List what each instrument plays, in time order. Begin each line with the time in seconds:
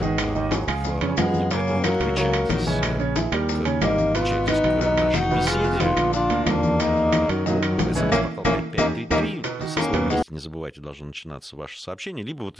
Already playing: fingered electric bass G#1
0.02 grand piano D#3 D#4 D#5, tenor saxophone G#3, trombone B3, high conga, maracas
0.18 high bongo, high conga, high timbale, claves, maracas
0.35 grand piano D#3 D#4 D#5, high bongo, high conga, maracas
0.51 grand piano F#3 F#4 G#4, high bongo, high conga, high timbale, maracas
0.68 fingered electric bass C#2, grand piano F3 F4 G#4, high bongo, high timbale, claves, maracas
0.84 high bongo, high conga, maracas
1.01 fingered electric bass F2, grand piano C#3 C#4 C#5, high conga, high timbale, maracas
1.17 fingered electric bass F#2, grand piano F3 F4 G#4, tenor saxophone G#3, trombone B3, high bongo, low bongo, high conga, high timbale, low timbale, claves, maracas
1.34 high bongo, high conga, maracas
1.51 grand piano C#3 C#4 C#5, tenor saxophone A#3, trombone C#4, high bongo, high conga, high timbale, maracas
1.67 high conga, maracas
1.84 grand piano F#3 F#4 A#4, tenor saxophone F#3, trombone A#3, high bongo, high conga, high timbale, claves, maracas
2.00 fingered electric bass C#2, grand piano F#3 F#4 A#4, high conga, high timbale, maracas
2.17 grand piano C#3 C#4 C#5, tenor saxophone F#3, trombone A#3, high bongo, high conga, maracas
2.33 grand piano F#3 F#4 A#4, high conga, high timbale, claves, maracas
2.49 fingered electric bass A#1, tenor saxophone D#3, trombone F#3, high bongo, low bongo, high conga, high timbale, maracas
2.66 grand piano C#3 C#4 C#5, tenor saxophone E3, trombone G#3, high conga, maracas
2.83 high bongo, high timbale, claves, maracas
2.99 grand piano C#3 C#4 C#5, high bongo, high conga, maracas
3.15 grand piano E3 E4 G#4, high bongo, high conga, high timbale, maracas
3.32 fingered electric bass D#2, grand piano G3 G4 A#4, high bongo, high timbale, claves, maracas
3.48 high bongo, high conga, maracas
3.65 grand piano C#3 C#4 C#5, high conga, high timbale, maracas
3.81 fingered electric bass G#1, grand piano G3 G4 A#4, tenor saxophone A#3, trombone D#4, high bongo, low bongo, high conga, high timbale, low timbale, claves, maracas
3.98 high bongo, high conga, maracas
4.14 grand piano B2 B3 B4, tenor saxophone B3, trombone F4, high bongo, high conga, high timbale, maracas
4.31 high conga, maracas
4.47 grand piano D#3 D#4 F#4, tenor saxophone B3, trombone D#4, high bongo, high conga, high timbale, claves, maracas
4.64 fingered electric bass B1, grand piano D#3 D#4 F#4, high conga, high timbale, maracas
4.81 grand piano B2 B3 B4, tenor saxophone B3, trombone D#4, high bongo, high conga, maracas
4.97 grand piano D#3 D#4 F#4, high conga, high timbale, claves, maracas
5.14 fingered electric bass F1, tenor saxophone D#4, trombone F#4, high bongo, low bongo, high conga, high timbale, maracas
5.30 grand piano B2 B3 B4, high conga, maracas
5.47 tenor saxophone F4, trombone G#4, high bongo, high conga, high timbale, claves, maracas
5.64 grand piano B2 B3 B4, high bongo, high conga, maracas
5.80 grand piano D#3 D#4 F4, tenor saxophone B3, trombone F4, high bongo, high conga, high timbale, maracas
5.97 fingered electric bass A#1, grand piano D3 D4 F4, high timbale, claves, maracas
6.13 tenor saxophone D4, trombone F4, high bongo, high conga, maracas
6.30 fingered electric bass D2, grand piano A#2 A#3 A#4, high conga, high timbale, maracas
6.46 fingered electric bass D#2, grand piano D3 D4 F4, tenor saxophone A#3, trombone D4, high bongo, low bongo, high conga, high timbale, low timbale, claves, maracas
6.63 high conga, maracas
6.79 grand piano D#3 D#4 D#5, tenor saxophone A#3, trombone D#4, high bongo, high conga, high timbale, maracas
6.96 high conga, maracas
7.12 grand piano F#3 F#4 A#4, high bongo, high conga, high timbale, claves, maracas
7.29 fingered electric bass F#2, tenor saxophone D#3, grand piano F#3 F#4 A#4, trombone F#3, high conga, high timbale, maracas
7.46 grand piano D#3 D#4 D#5, tenor saxophone F#3, trombone A#3, high bongo, high conga, maracas
7.62 tenor saxophone D#3, grand piano F#3 F#4 A#4, trombone F#3, high conga, high timbale, claves, maracas
7.79 fingered electric bass A#1, high bongo, low bongo, high conga, high timbale, low timbale, maracas
7.95 grand piano C#3 C#4 C#5, tenor saxophone E3, trombone G#3, high conga, maracas
8.12 fingered electric bass A#1, tenor saxophone A#3, grand piano A#3 C#4 E4, trombone C#4, low bongo, high conga, high timbale, claves, maracas
8.45 fingered electric bass A#1, grand piano A#3 C#4 E4, tenor saxophone A#3, trombone C#4, low bongo, high conga, high timbale, claves, maracas
8.78 fingered electric bass D#2, tenor saxophone A#3, grand piano C#4 D#4 G4, trombone D#4, low bongo, high conga, high timbale, claves, maracas
9.10 fingered electric bass D#2, tenor saxophone A#3, grand piano C#4 D#4 G4, trombone D#4, low bongo, high conga, high timbale, claves, maracas
9.44 grand piano B2 B3 B4, high bongo, high conga, high timbale, maracas
9.60 grand piano D#3 D#4 F#4, high conga, maracas
9.77 tenor saxophone A#3, trombone C#4, high bongo, high conga, high timbale, claves, maracas
9.93 fingered electric bass D#2, grand piano B2 B3 B4, high conga, high timbale, maracas
10.10 grand piano D#3 D#4 F#4, tenor saxophone G#3, trombone B3, high bongo, high conga, maracas